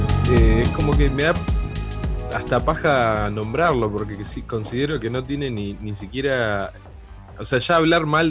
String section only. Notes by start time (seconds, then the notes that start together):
Already playing: A3 G#5 D#6
0.65 G#4
2.87 G#5 C#6
5.37 G#4 F#5 B5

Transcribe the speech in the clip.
eh, es como que me da hasta paja nombrarlo, porque considero que no tiene ni, ni siquiera... O sea, ya hablar mal